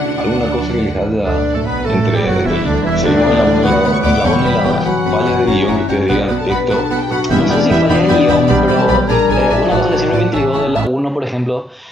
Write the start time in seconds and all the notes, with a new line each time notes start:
Already playing: D2 D3 A3 D4 F#4 A4 F#5
0.36 E4
0.58 F#3 F#4
0.80 D3 A4
1.03 E3 D4
1.24 D2 B2 D3 F#3 D4 D5
1.45 B3
1.54 A2 A3 A4 A5
1.65 B1 B2 B3 D4 B4 B5
1.85 A1 A2 A3 F#4 A4 A5
2.06 D4
2.15 G2 G3 G4 G5
2.25 F#1 F#2 F#3 F#4 F#5
2.45 E1 E2 E3 G3 E4 E5
2.65 D2 D3 D4 E4 D5
2.84 E1 E2 E3 E4 G4 E5
3.04 D2 D3 A3 D4 B4 D5
3.25 B3 G4
3.45 G3 E4
3.63 D2 D3 A3 B3 F#4 B4 F#5 B5
3.84 D2 B3 B4 F#5 B5
3.93 C#5 C#6
4.03 D2 B3 F#4 B4 D5 F#5 B5 D6
4.24 E1 E2 E3 G3 B3 B4 C#5 G5 B5 C#6
4.44 E1 E2 B3 E4 B4 G5 B5
4.65 E1 E2 B3 E4 G4 B4 G5 B5
4.84 F#1 F#2 F#3 B3 C#4 F#4 B4 F#5 B5
5.05 F#1 F#2 B3 B4 F#5 B5
5.26 F#1 F#2 B3 C#4 B4 F#5 B5
5.47 F#1 F#2 C#4 F#4 C#5 F#5 A#5
5.68 F#1 F#2 A#3 C#4 E4 F#4 E5 F#5 A#5
5.79 F#5
5.88 F#1 F#2 C#4 F#4 C#5 F#5 G5 A#5
6.08 B1 B2 B3 D4 F#4 D5 F#5 B5
6.29 B1 B2 B3 F#4 F#5 B5
6.39 A4 A5
6.49 B1 B2 B3 D4 F#4 B4 F#5 B5
6.70 B1 B2 B3 D4 F#4 A4 F#5 A5 B5
6.90 B1 B2 B3 D4 F#4 F#5 B5
7.00 G4 G5
7.10 B1 B2 B3 F#4 F#5 B5
7.30 E1 E2 E3 B3 C#4 E4 G4 E5 G5 B5
7.49 E1 E2 B3 D4 E4 G4 D5 E5 G5 B5
7.69 E1 E2 B3 E4 G4 E5 G5 B5
7.89 E1 E2 B3 D4 G4 B4 D5 E5 G5 B5
8.08 E1 E2 B3 G4 E5 G5 B5
8.28 E1 E2 B3 E4 G4 E5 G5 B5
8.48 B1 B2 G3 B3 D4 G4 D5 G5 B5
8.68 B1 B2 B3 G4 D5 B5
8.79 C#4 A4 A5
8.88 B1 B2 B3 D4 G4 B4 D5 B5
9.08 A#1 A#2 G3 D4 G#4 A#4 D5 G#5 A#5
9.29 A#1 A#2 G#3 D4 G#4 D5 G#5
9.50 A#1 A#2 D4 E4 G#4 A#4 D5 E5 G#5
9.71 A1 A2 F#3 D4 F#4 D5 F#5 A5
9.91 A1 A2 A3 D4 F#4 D5 A5
10.12 A1 A2 D4 F#4 D5 A5
10.33 A1 A2 E3 C#4 E4 E5 A5
10.54 A1 A2 A3 C#4 E4 E5 A5
10.66 B3
10.75 A1 A2 C#4 E4 C#5 E5 A5